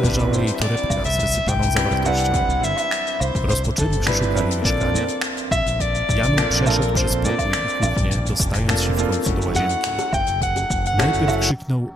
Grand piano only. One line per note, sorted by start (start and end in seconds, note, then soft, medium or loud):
0.02 1.72 G3 medium
0.02 1.73 C4 medium
0.02 1.73 D4 medium
0.02 1.74 E4 medium
0.07 1.75 B4 loud
1.76 2.02 G3 medium
1.76 2.02 C4 medium
1.76 2.02 D4 medium
1.76 2.03 E4 medium
1.76 2.03 B4 loud
2.04 2.30 G3 medium
2.04 2.31 C4 medium
2.04 2.31 D4 medium
2.04 2.31 E4 medium
2.04 2.32 B4 loud
2.31 4.02 G3 medium
2.31 4.03 C4 medium
2.31 4.04 D4 medium
2.35 4.04 E4 medium
2.35 4.05 B4 loud
4.05 4.32 G3 medium
4.05 4.32 C4 medium
4.05 4.32 D4 medium
4.05 4.33 E4 medium
4.05 4.33 B4 loud
4.34 4.60 G3 medium
4.34 4.61 C4 medium
4.34 4.61 D4 medium
4.34 4.61 E4 medium
4.34 4.62 B4 loud
4.61 6.33 A#3 medium
4.61 6.33 C4 medium
4.61 6.34 D4 medium
4.65 6.35 F4 medium
4.65 6.35 A4 loud
6.36 6.63 A#3 medium
6.36 6.63 C4 medium
6.36 6.63 D4 medium
6.36 6.64 F4 medium
6.36 6.64 A4 loud
6.65 6.91 A#3 medium
6.65 6.92 C4 medium
6.65 6.92 D4 medium
6.65 6.92 F4 medium
6.65 6.93 A4 loud
6.93 8.64 A#3 medium
6.93 8.65 C4 medium
6.93 8.65 D4 medium
6.93 8.66 F4 medium
6.98 8.67 A4 medium
8.68 8.94 A#3 medium
8.68 8.94 C4 medium
8.68 8.94 D4 medium
8.68 8.95 F4 medium
8.68 8.95 A4 loud
8.97 9.23 A#3 medium
8.97 9.23 C4 medium
8.97 9.23 D4 medium
8.97 9.24 F4 medium
8.97 9.24 A4 loud
9.24 10.95 A3 medium
9.24 10.95 C#4 medium
9.24 10.96 E4 medium
9.24 10.96 F#4 medium
9.29 10.97 A4 loud
10.98 11.24 A3 medium
10.98 11.24 C#4 medium
10.98 11.25 E4 medium
10.98 11.25 F#4 medium
10.98 11.25 A4 loud
11.27 11.51 A3 medium
11.27 11.51 C#4 medium
11.27 11.51 E4 medium
11.27 11.51 F#4 medium
11.27 11.51 A4 loud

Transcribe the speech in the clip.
leżała jej torebka z wysypaną zawartością. Rozpoczęli przeszukanie mieszkania. Janu przeszedł przez pokój i kuchnię, dostając się w końcu do łazienki. Najpierw krzyknął